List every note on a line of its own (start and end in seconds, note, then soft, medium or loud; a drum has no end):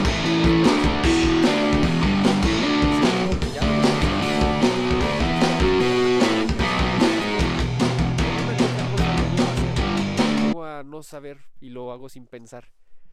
0.05 0.23 A2 loud
0.05 0.24 E3 loud
0.05 0.24 A3 loud
0.05 kick loud
0.05 crash loud
0.24 0.45 A2 medium
0.24 0.45 E3 loud
0.24 0.46 A3 loud
0.24 crash medium
0.44 0.64 A2 medium
0.44 0.64 E3 loud
0.44 0.64 A3 loud
0.44 kick medium
0.64 0.83 D3 medium
0.64 0.84 A3 loud
0.64 0.85 D4 loud
0.64 snare loud
0.64 crash medium
0.84 1.03 D3 medium
0.84 1.03 A3 medium
0.84 1.04 D4 medium
0.84 kick medium
1.04 1.43 E2 medium
1.04 1.43 B2 medium
1.04 1.44 E3 loud
1.04 kick loud
1.04 crash loud
1.23 kick medium
1.42 1.84 D3 medium
1.42 1.84 A3 medium
1.42 snare loud
1.42 open hi-hat medium
1.47 1.84 D4 loud
1.73 kick medium
1.83 2.03 E2 medium
1.83 2.04 B2 loud
1.83 2.04 E3 loud
1.83 kick loud
1.83 open hi-hat medium
2.03 2.42 G2 medium
2.03 2.43 D3 medium
2.03 2.43 G3 loud
2.03 kick medium
2.23 snare loud
2.23 open hi-hat medium
2.43 2.63 A2 medium
2.43 2.63 E3 medium
2.43 2.63 A3 loud
2.43 kick loud
2.43 crash loud
2.63 3.02 D3 loud
2.63 3.02 A3 loud
2.63 3.03 D4 loud
2.82 kick medium
3.02 3.22 B2 medium
3.02 3.22 F#3 loud
3.02 3.23 B3 loud
3.02 snare loud
3.02 open hi-hat medium
3.32 kick medium
3.42 kick medium
3.42 open hi-hat medium
3.62 4.01 D3 medium
3.62 4.01 A3 medium
3.62 4.02 D4 loud
3.62 kick medium
3.82 snare loud
3.82 open hi-hat medium
4.02 4.21 G2 loud
4.02 4.19 D3 medium
4.02 4.20 G3 loud
4.02 kick loud
4.20 4.60 D3 loud
4.20 4.60 A3 loud
4.20 4.61 D4 loud
4.20 open hi-hat medium
4.41 kick medium
4.61 5.00 B2 medium
4.61 5.00 F#3 loud
4.61 5.01 B3 medium
4.61 snare loud
4.61 open hi-hat medium
4.91 kick medium
5.01 5.19 D3 loud
5.01 5.20 A3 loud
5.01 5.20 D4 loud
5.01 kick medium
5.01 open hi-hat medium
5.20 5.59 E3 medium
5.20 5.60 B3 loud
5.20 5.60 E4 loud
5.20 kick medium
5.40 snare loud
5.40 open hi-hat medium
5.60 5.79 F#3 medium
5.60 5.80 C#4 loud
5.60 5.79 F#4 loud
5.60 kick loud
5.80 6.19 B3 medium
5.80 6.19 F#4 loud
5.80 6.20 B4 loud
5.80 open hi-hat medium
6.20 6.39 A3 loud
6.20 6.39 E4 loud
6.20 6.40 A4 loud
6.20 snare loud
6.20 open hi-hat medium
6.49 kick medium
6.59 6.98 B2 loud
6.59 6.98 F#3 loud
6.59 6.99 B3 loud
6.59 kick medium
6.59 open hi-hat medium
6.79 kick medium
6.98 7.18 A3 medium
6.98 7.18 E4 loud
6.98 7.19 A4 loud
6.98 snare loud
6.98 open hi-hat medium
7.19 7.38 G#3 medium
7.19 7.39 D#4 medium
7.19 7.39 G#4 loud
7.39 7.58 E2 medium
7.39 7.58 B2 medium
7.39 7.58 E3 medium
7.39 kick loud
7.39 ride medium
7.59 7.77 E2 medium
7.59 7.77 B2 medium
7.59 kick medium
7.59 ride medium
7.79 7.97 E2 medium
7.79 7.97 B2 medium
7.79 snare loud
7.79 ride medium
7.98 8.17 E2 medium
7.98 8.17 B2 medium
7.98 kick medium
7.98 ride medium
8.18 8.37 E2 medium
8.18 8.37 B2 loud
8.18 8.38 E3 loud
8.18 kick loud
8.18 ride medium
8.38 8.56 E2 medium
8.38 8.57 B2 medium
8.38 ride medium
8.58 8.76 E2 medium
8.58 8.76 B2 medium
8.58 snare loud
8.58 ride medium
8.79 8.96 E2 medium
8.79 8.97 B2 medium
8.79 ride medium
8.97 9.17 E2 medium
8.97 9.17 B2 medium
8.97 9.18 E3 loud
8.97 kick loud
8.97 ride medium
9.17 9.36 E2 medium
9.17 9.36 B2 medium
9.17 kick medium
9.17 ride medium
9.37 9.56 E2 medium
9.37 9.57 B2 medium
9.37 snare loud
9.37 ride medium
9.57 9.76 E2 medium
9.57 9.76 B2 medium
9.57 kick medium
9.57 ride medium
9.76 9.97 G2 medium
9.76 9.97 D3 medium
9.76 9.97 G3 loud
9.76 kick loud
9.76 ride medium
9.97 10.16 G2 medium
9.97 10.16 D3 medium
9.97 ride medium
10.17 10.37 D3 medium
10.17 10.37 A3 medium
10.17 10.37 D4 loud
10.17 snare loud
10.17 ride medium
10.37 10.53 D3 medium
10.37 10.53 A3 medium
10.37 ride medium